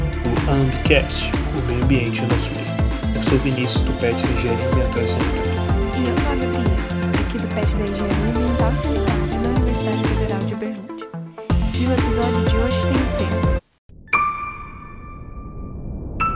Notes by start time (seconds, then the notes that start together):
Already playing: A3 D4 E4 F4 D5
0.01 E3
0.13 D1, closed hi-hat
0.25 D1 F3, closed hi-hat
0.37 D2 A3, kick, snare, closed hi-hat
0.49 D4
0.61 D1, closed hi-hat
0.73 D1 D3, closed hi-hat
0.85 D2 E3, kick, closed hi-hat
0.97 F3
1.09 D1, closed hi-hat
1.22 D1 A3, closed hi-hat
1.34 D2 D4, kick, snare, closed hi-hat
1.46 D3
1.58 D1, closed hi-hat
1.70 D1 E3, closed hi-hat
1.82 A1 E3 A3 C4 C5 E5, kick, closed hi-hat
1.94 A3, closed hi-hat
2.06 A2, closed hi-hat
2.18 A2 C4, closed hi-hat
2.30 A1 E4, kick, snare, closed hi-hat
2.43 A4
2.55 A2, closed hi-hat
2.67 A2 E3, closed hi-hat
2.79 A1 A3, kick, closed hi-hat
2.91 C4, snare
3.03 A2, kick, closed hi-hat
3.15 A2 C5, closed hi-hat
3.27 A1 E3, kick, snare, closed hi-hat
3.39 A3
3.51 A2, closed hi-hat
3.63 A2 C4, closed hi-hat
3.76 F1 F3 F4 F5, kick, closed hi-hat
3.88 A3
4.00 F2, closed hi-hat
4.12 F2 C4, closed hi-hat
4.24 F1 F4, kick, snare, closed hi-hat
4.36 A4
4.48 F2 A4, closed hi-hat
4.60 F2 F3 C5, closed hi-hat
4.72 F1 A3 C5, kick, closed hi-hat
4.85 C4
4.96 F2 A4, closed hi-hat
5.08 F2 F4, closed hi-hat
5.21 F1 A4, kick, snare, closed hi-hat
5.33 F3
5.45 F2, closed hi-hat
5.57 F2 A3 F4, closed hi-hat
5.69 F1 F3 G4, kick, closed hi-hat
5.81 A3
5.93 F2, closed hi-hat
6.05 F2 C4 F4, closed hi-hat
6.17 F1 F4, kick, snare, closed hi-hat
6.30 A4
6.42 F2, closed hi-hat
6.54 F2 F3, closed hi-hat
6.66 F1 A3, kick, closed hi-hat
6.78 C4, snare
6.90 F2, closed hi-hat
7.02 F2 F4, closed hi-hat
7.14 F1 A4, kick, snare, closed hi-hat
7.26 F3
7.38 F2, closed hi-hat
7.50 F2 A3, closed hi-hat
7.63 D2 D3 D4 E4 F4 D5, kick, closed hi-hat
7.75 E3
7.87 D1, closed hi-hat
7.99 D1 F3, closed hi-hat
8.11 D2 A3, kick, snare, closed hi-hat
8.23 D4
8.35 D1 A4, closed hi-hat
8.47 D1 D3 C5, closed hi-hat
8.59 D2 E3 C5, kick, closed hi-hat
8.72 F3
8.84 D1 A4, closed hi-hat
8.96 D1 A3 G4, closed hi-hat
9.08 D2 D4 F4, kick, snare, closed hi-hat
9.20 D3
9.32 D1 G4, closed hi-hat
9.44 D1 E3, closed hi-hat
9.56 A1 E3 C4 A4 C5 E5, kick, closed hi-hat
9.68 A3, closed hi-hat
9.80 A2, closed hi-hat
9.93 A2 C4, closed hi-hat
10.05 A1 E4, kick, snare, closed hi-hat
10.17 A4, closed hi-hat
10.29 A2, closed hi-hat
10.41 A2 E3, closed hi-hat
10.53 A3
10.65 C4
10.89 E4
11.01 A4
11.14 E3
11.38 A3
11.50 F1 F3 A3 C4 F4 C5 F5, kick, closed hi-hat, crash
11.62 A3
11.74 F2, open hi-hat
11.86 F2 C4, closed hi-hat
11.98 F1 F4 A4, kick, snare, closed hi-hat
12.10 A4
12.22 F2, open hi-hat
12.34 F2 F3, closed hi-hat
12.47 F1 A3 C5, kick, closed hi-hat
12.59 C4
12.71 F2 C5, open hi-hat
12.83 F2 F4, closed hi-hat
12.95 F1 A4 D5, kick, snare, closed hi-hat
13.07 F3
13.19 F2 C5, open hi-hat
13.31 F2 A3, closed hi-hat
13.43 F1 D#3 D#4 C5, kick, closed hi-hat
13.55 F3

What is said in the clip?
do Ambicast, o meio ambiente em nosso meio. Eu sou Vinícius do PET da Engenharia Ambiental e Sanitária. E eu sou a Gabriela, aqui do PET da Engenharia Ambiental e Sanitária da Universidade Federal de Berlândia. E o episódio de hoje tem o tema